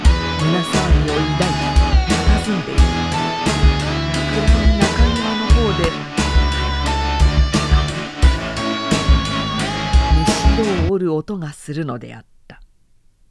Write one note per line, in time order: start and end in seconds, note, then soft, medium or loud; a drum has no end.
0.04 0.41 E2 loud
0.04 0.73 E3 medium
0.04 0.59 B3 medium
0.04 0.57 D4 loud
0.04 0.56 G#4 medium
0.04 0.40 B4 medium
0.04 kick loud
0.04 ride medium
0.39 0.55 E3 medium
0.39 0.71 C#5 medium
0.39 ride medium
0.56 0.74 B3 medium
0.56 0.75 D4 medium
0.56 0.76 G#4 medium
0.73 1.72 D2 medium
0.73 1.07 E3 medium
0.73 1.08 B3 medium
0.73 1.08 D4 medium
0.73 1.10 G#4 medium
0.73 0.83 B4 medium
0.73 snare loud
0.73 ride medium
0.90 kick medium
1.07 1.39 E3 medium
1.07 1.24 B3 medium
1.07 1.24 D4 medium
1.07 1.98 G#4 medium
1.07 1.23 G#4 medium
1.07 ride medium
1.24 muted overdriven electric guitar stroke soft
1.40 1.92 E3 medium
1.40 1.60 B3 medium
1.40 1.59 D4 medium
1.40 1.56 G#4 medium
1.40 ride medium
1.57 1.93 D4 medium
1.57 1.91 G#4 medium
1.57 snare soft
1.62 1.92 B3 medium
1.76 1.92 E2 medium
1.76 kick medium
1.76 ride medium
1.92 muted overdriven electric guitar stroke medium
1.92 kick medium
1.98 2.40 F#4 medium
2.08 2.41 E2 medium
2.08 2.40 E3 medium
2.08 2.42 B3 medium
2.08 2.43 D4 medium
2.08 2.44 G#4 medium
2.08 snare loud
2.08 ride medium
2.27 kick medium
2.42 2.76 E3 medium
2.42 2.62 B3 medium
2.42 2.61 D4 medium
2.42 2.58 G#4 medium
2.42 ride medium
2.59 2.77 B3 soft
2.59 2.79 D4 medium
2.59 2.79 G#4 medium
2.77 3.13 E2 loud
2.77 3.43 E3 medium
2.77 3.30 B3 medium
2.77 3.30 D4 medium
2.77 3.11 G#4 medium
2.77 3.27 G#4 medium
2.77 kick loud
2.77 ride medium
3.12 3.28 E3 medium
3.12 3.47 A4 medium
3.12 snare soft
3.12 ride medium
3.29 3.45 B3 medium
3.29 3.46 D4 medium
3.29 3.47 G#4 medium
3.45 4.44 D2 medium
3.45 3.77 E3 medium
3.45 3.79 B3 medium
3.45 3.80 D4 medium
3.45 3.81 G#4 medium
3.45 snare loud
3.45 ride medium
3.63 kick medium
3.79 4.12 E3 medium
3.79 3.97 B3 medium
3.79 3.97 D4 medium
3.79 4.79 E4 medium
3.79 3.96 G#4 medium
3.79 ride medium
3.98 muted overdriven electric guitar stroke soft
4.14 4.65 E3 medium
4.14 4.32 B3 medium
4.14 4.31 D4 medium
4.14 4.29 G#4 medium
4.14 ride medium
4.30 4.65 B3 medium
4.30 4.64 D4 medium
4.30 4.64 G#4 medium
4.30 snare soft
4.47 4.64 E2 medium
4.47 kick medium
4.47 ride medium
4.65 muted overdriven electric guitar stroke soft
4.65 kick medium
4.81 5.14 E2 loud
4.81 5.14 E3 medium
4.81 5.16 B3 medium
4.81 5.17 D4 medium
4.81 5.18 G#4 medium
4.81 5.50 B4 medium
4.81 snare loud
4.81 ride medium
4.99 kick medium
5.15 5.48 E3 medium
5.15 5.35 B3 medium
5.15 5.34 D4 medium
5.15 ride medium
5.20 5.32 G#4 medium
5.33 5.50 B3 medium
5.33 5.49 D4 medium
5.33 5.48 G#4 medium
5.50 5.84 D2 loud
5.50 6.17 D3 medium
5.50 6.04 A3 medium
5.50 6.01 D4 medium
5.50 5.99 F#4 loud
5.50 5.83 C#5 medium
5.50 kick loud
5.50 ride medium
5.84 6.00 D3 medium
5.84 5.93 C#5 medium
5.84 ride medium
6.00 6.19 A3 medium
6.00 6.19 D4 medium
6.00 6.20 F#4 medium
6.17 7.17 C#2 loud
6.17 6.49 D3 medium
6.17 6.52 A3 medium
6.17 6.52 D4 medium
6.17 6.54 F#4 medium
6.17 6.83 B4 medium
6.17 snare loud
6.17 ride medium
6.35 kick medium
6.51 6.83 D3 medium
6.51 6.68 A3 medium
6.51 6.68 D4 medium
6.51 ride medium
6.55 6.67 F#4 medium
6.68 muted overdriven electric guitar stroke medium
6.85 7.37 D3 medium
6.85 7.04 A3 medium
6.85 7.02 D4 medium
6.85 7.00 F#4 medium
6.85 7.19 A4 medium
6.85 ride medium
7.01 7.37 A3 medium
7.01 7.37 D4 medium
7.01 7.36 F#4 medium
7.19 7.37 D2 medium
7.19 7.86 D5 medium
7.19 kick medium
7.19 ride medium
7.37 muted overdriven electric guitar stroke soft
7.37 kick medium
7.53 7.87 D2 loud
7.53 7.86 D3 medium
7.53 7.87 A3 medium
7.53 7.88 D4 medium
7.53 7.89 F#4 medium
7.53 snare loud
7.53 ride medium
7.72 kick medium
7.87 8.20 D3 medium
7.87 8.08 A3 medium
7.87 8.06 D4 medium
7.87 8.05 F#4 medium
7.87 ride medium
8.06 8.23 A3 medium
8.06 8.22 D4 medium
8.06 8.21 F#4 medium
8.22 8.58 A1 loud
8.22 8.88 A2 medium
8.22 8.89 E3 medium
8.22 8.75 A3 medium
8.22 8.73 C#4 medium
8.22 8.72 E4 medium
8.22 8.33 B4 medium
8.22 kick loud
8.22 ride medium
8.56 8.74 A2 medium
8.56 9.63 C#5 medium
8.56 ride medium
8.73 8.91 A3 medium
8.73 8.91 C#4 medium
8.73 8.92 E4 medium
8.89 9.90 G#1 medium
8.89 9.59 A2 medium
8.89 9.24 E3 medium
8.89 9.26 A3 medium
8.89 9.27 C#4 medium
8.89 9.28 E4 medium
8.89 snare loud
8.89 ride medium
9.09 kick medium
9.25 9.44 E3 medium
9.25 9.43 A3 medium
9.25 9.42 C#4 medium
9.25 ride medium
9.29 9.42 E4 medium
9.43 muted overdriven electric guitar stroke soft
9.59 10.09 E3 medium
9.59 9.77 A3 medium
9.59 9.75 C#4 medium
9.59 9.74 E4 medium
9.59 10.58 G#4 medium
9.59 ride medium
9.75 10.10 A3 medium
9.75 10.09 C#4 medium
9.75 10.09 E4 medium
9.93 10.10 A1 medium
9.93 kick medium
9.93 ride medium
10.10 muted overdriven electric guitar stroke soft
10.10 kick medium
10.26 10.60 A1 medium
10.26 10.89 A2 medium
10.26 10.60 E3 medium
10.26 10.62 A3 medium
10.26 10.62 C#4 medium
10.26 10.63 E4 loud
10.26 snare loud
10.26 ride medium
10.45 kick medium
10.61 10.89 E3 medium
10.61 10.79 A3 medium
10.61 10.78 C#4 medium
10.61 10.75 E4 medium
10.61 snare medium
10.77 10.89 A3 soft
10.77 10.89 C#4 medium
10.77 10.89 E4 medium
10.77 floor tom medium